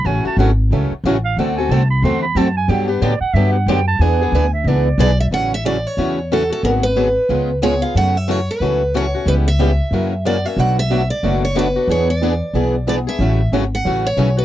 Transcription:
X:1
M:4/4
L:1/8
Q:"Swing" 1/4=182
K:A
V:1 name="Clarinet"
g a f z4 =f | f g a b =c' b a g | =g B d f e f g a | g3 e d3 z |
z8 | z8 | z8 | z8 |
z8 | z8 | z8 |]
V:2 name="Steel-string acoustic guitar"
z8 | z8 | z8 | z6 d e |
f e d c3 A A | _B =B4- B c ^e | f e c B3 c2 | B e4- e d e |
f e2 d2 c B2 | c d4- d d e- | e2 z f2 c2 B |]
V:3 name="Steel-string acoustic guitar"
[F,CEA] z [F,CEA] z [F,CEA] z [F,CEA] z | [D,A,=CFA] z [D,A,CFA] z [D,A,CFA] z [D,A,CFA] z | [D,F,B,D=G] z [D,F,B,DG] z [D,F,B,DG] z [D,F,B,DG] z | [E,B,DGB] z [E,B,DGB] z [E,B,DGB] z [E,B,DGB] z |
[C,F,CE] z [C,F,CE] z [C,F,CE] z [C,F,CE] z | [D,F,B,FG] z [D,F,B,FG] z [C,G,B,^EG] z [C,G,B,EG] z | [F,CEA] z [F,CEA] z [F,CEA] z [F,CEA] z | [C,=G,B,EB] z [C,G,B,EB] z [F,CE^A] z [F,CEA] z |
[B,,F,A,DFB] z [B,,F,A,DFB] z [B,,F,A,DFB] z [B,,F,A,DFB] z | [E,B,DGB] z [E,B,DGB] z [E,B,DGB] z [E,B,DGB] z | [C,F,CE] z [C,F,CE] z [C,F,CE] z [C,F,CE] z |]
V:4 name="Steel-string acoustic guitar"
[C,E,A,CF] [A,CF] [C,E,A,CF] z [C,E,A,CF] z [C,E,A,CF] z | [D,A,=CFA] [CFA] [D,A,CFA] z [D,A,CFA] z [D,A,CFA] z | [D,F,B,D=G] [B,DG] [D,F,B,DG] z [D,F,B,DG] z [D,F,B,DG] z | [E,B,DG] [B,DG] [E,B,DG] z [E,B,DG] z [E,B,DG] z |
[C,E,A,CF] z [C,E,A,CF] z [C,E,A,CF] z [C,E,A,CF] [A,CF] | [D,F,B,FG] z [D,F,B,FG] z [C,G,B,^EG] z [C,G,B,EG] [B,EG] | [C,E,A,CF] z [C,E,A,CF] z [C,E,A,CF] z [C,E,A,CF] [A,CF] | [C,E,B,C=G] z [C,E,B,CG] z [C,E,^A,CF] z [C,E,A,CF] [A,CF] |
[B,,F,A,DF] z [B,,F,A,DF] z [B,,F,A,DF] z [B,,F,A,DF] [A,DF] | [E,B,DG] z [E,B,DG] z [E,B,DG] z [E,B,DG] [B,DG] | [C,E,A,CF] z [C,E,A,CF] z [C,E,A,CF] z [C,E,A,CF] [A,CF] |]
V:5 name="Upright bass" clef=bass
A,,, z G,,,2 C,, z A,,,2 | D,,2 =C,,2 E,,2 F,,2 | =G,,2 A,, z G,,2 F,,2 | E,,2 D,,2 C,,2 B,,,2 |
A,,,4 E,,4 | G,,,4 C,,4 | F,,4 C,,4 | C,,4 F,,4 |
B,,,4 F,,,4 | E,,4 B,,,4 | A,,,2 G,,,2 A,,,2 B,,,2 |]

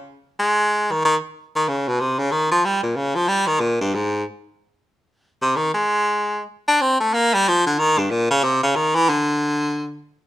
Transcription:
X:1
M:4/4
L:1/8
Q:"Swing" 1/4=187
K:Ab
V:1 name="Baritone saxophone" clef=bass
z2 A,3 E, E, z | z E, D, _C, =C, D, E, F, | G, B,, D, F, G, E, B,, G,, | A,,2 z6 |
z C, E, A,4- A, | z =D C =A, B, G, F, =D, | E, G,, B,, D, C, D, E, _F, | =D,6 z2 |]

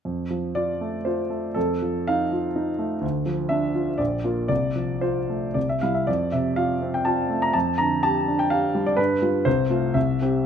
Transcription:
X:1
M:3/4
L:1/16
Q:1/4=122
K:F
V:1 name="Grand piano"
z4 d4 c4 | A4 f8 | z4 e4 d4 | d4 c4 d e f e |
d2 e2 f3 g a3 b | a2 b2 a3 g f3 d | =B4 c4 e4 |]
V:2 name="Grand piano"
F,,2 F,2 F2 A,2 F2 A,2 | F,,2 F,2 _E2 F2 E2 A,2 | D,,2 F,2 D2 F2 B,,,2 [B,F]2 | C,,2 F,2 F2 A,2 C,,2 [G,E]2 |
F,,2 C,2 F2 C2 F2 A,2 | F,,2 D,2 G2 D2 G2 G,2 | G,,2 [G,F]2 C,,2 [A,F]2 C,,2 [CG]2 |]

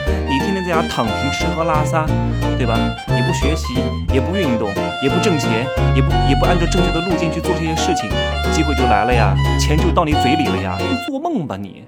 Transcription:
X:1
M:3/4
L:1/16
Q:"Swing" 1/4=179
K:Bb
V:1 name="Violin"
z2 b2 a4 g4 | f6 c4 z2 | z2 e2 d2 f4 g2 | a2 b2 d'2 c'4 z2 |
z2 d2 c2 e2 f4- | f8- f2 z2 | [K:F#] f4 (3e2 d2 e2- e4 | c4 d2 g3/2 e/2 f2 d2 |
=d2 e6 f4 | g2 b6 z4 | f4 (3e2 d2 e2- e4 |]
V:2 name="Accordion"
z12 | z12 | z12 | z12 |
z12 | A2 B4 c2 _d4 | [K:F#] z12 | z12 |
z12 | z12 | z12 |]
V:3 name="Steel-string acoustic guitar"
[E,G,B,EG]2 z2 [E,G,B,EG] z3 [E,G,B,EG] z3 | [F,CEA]2 z2 [F,CEA] z3 [F,CEA] z3 | [D,F,B,DA]2 z2 [D,F,B,DA] z3 [D,F,B,DA] z3 | [C,G,B,=EG]2 z2 [C,G,B,EG] z3 [C,G,B,EG] z3 |
[F,CEA]2 z2 [F,CEA] z3 [F,CEA] z3 | [D,F,B,DA]2 z2 [D,F,B,DA] z3 [_D,_A,_CF_A] z3 | [K:F#] [F,CEA]2 z2 [F,CEA] z3 [F,CEA] z3 | [D,F,CDA]2 z2 [D,F,CDA] z3 [D,F,CDA] z3 |
[=D,F,B,FG]2 z2 [D,F,B,FG] z3 [D,F,B,FG] z3 | [C,G,B,EG]2 z2 [C,G,B,EG] z3 [C,G,B,EG] z3 | [F,CEA]2 z2 [F,CEA] z3 [F,CEA] z3 |]
V:4 name="Steel-string acoustic guitar"
[E,G,B,EG]2 z2 [E,G,B,EG] z3 [E,G,B,EG] z3 | [F,CEA]2 z2 [F,CEA] z3 [F,CEA] z3 | [D,F,B,DA]2 z2 [D,F,B,DA] z3 [D,F,B,DA] z3 | [C,G,B,=EG]2 z2 [C,G,B,EG] z3 [C,G,B,EG] z3 |
[F,CEA]2 z2 [F,CEA] z3 [F,CEA] z3 | [D,F,B,DA]2 z2 [D,F,B,DA] z3 [_D,_A,_CF_A] z3 | [K:F#] [C,E,A,CF]2 z2 [C,E,A,CF] z3 [C,E,A,CF] z3 | [D,F,CDA]2 z2 [D,F,CDA] z3 [D,F,CDA] z3 |
[=D,F,B,FG]2 z2 [D,F,B,FG] z3 [D,F,B,FG] z3 | [C,G,B,EG]2 z2 [C,G,B,EG] z3 [C,G,B,EG] z3 | [C,E,A,CF]2 z2 [C,E,A,CF] z3 [C,E,A,CF] z3 |]
V:5 name="Upright bass" clef=bass
E,,12 | F,,4 D,,4 C,,4 | B,,,12 | C,,4 D,,4 =E,,4 |
F,,12 | B,,,8 _D,,4 | [K:F#] F,,,12 | D,,12 |
=D,,12 | C,,12 | F,,12 |]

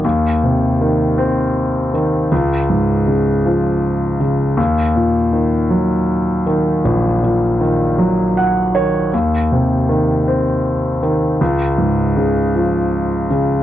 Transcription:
X:1
M:6/8
L:1/8
Q:3/8=53
K:Db
V:1 name="Grand piano"
z6 | z6 | z6 | z4 g d |
z6 | z6 |]
V:2 name="Grand piano" clef=bass
E,, C, E, C2 E, | D,, A,, D, F,2 D, | E,, B,, E, G,2 E, | B,,, B,, E, G,2 E, |
E,, C, E, C2 E, | D,, A,, D, F,2 D, |]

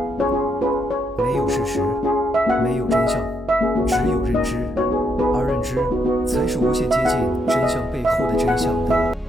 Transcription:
X:1
M:4/4
L:1/16
Q:1/4=105
K:E
V:1 name="Steel pan"
=f c3 B2 c2 B6 z2 | e f3 e d3 e3 f3 d2- | d c3 B2 c2 B6 z2 | e f3 e d3 e3 f3 e2 |]
V:2 name="Steel pan"
z [C^EG] [CEG] z [CEG]3 z2 [CEG] [CEG] z [CEG] z [CEG]2 | z [^A,CF] [A,CF] z [A,CG]3 z2 [A,CG] [A,CF] z [A,CF] z [A,CD]2 | z [B,DF] [B,DG] z [B,DG]3 z2 [B,DF] [B,DF] z [B,DA] z [B,DF]2 | z [B,EG] [B,EF] z [B,EG]3 z2 [B,EG] [B,EG] z [B,EG] z [B,EG]2 |]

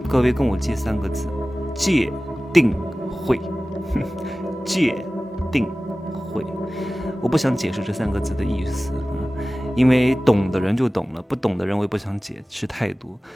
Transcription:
X:1
M:4/4
L:1/8
Q:"Swing 16ths" 1/4=90
K:C#m
V:1 name="Tonewheel organ" clef=bass
[C,G,E]3 [C,G,E]4 [C,G,E] | [F,=G,E]3 [F,G,E]4 [F,G,E] | [F,=G,E]3 [F,G,E]4 [F,G,E] | [C,G,E]3 [C,G,E]4 [C,G,E] |]
V:2 name="Upright bass" clef=bass
C,,8 | E,,8 | E,,8 | C,,8 |]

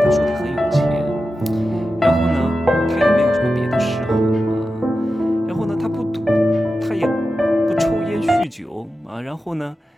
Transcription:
X:1
M:3/4
L:1/16
Q:1/4=86
K:Am
V:1 name="Upright piano"
d3 e d4 z4 | e4 c2 d4 e2 | A8- A2 z2 | d4 c2 d2 e3 f |]
V:2 name="Upright piano" clef=bass
D,,2 F,2 D,2 F,2 A,,2 F,2 | E,,2 ^G,2 E,2 G,2 B,,2 G,2 | A,,2 E2 C2 E2 E,2 E2 | A,,2 E2 C2 E2 E,2 E2 |]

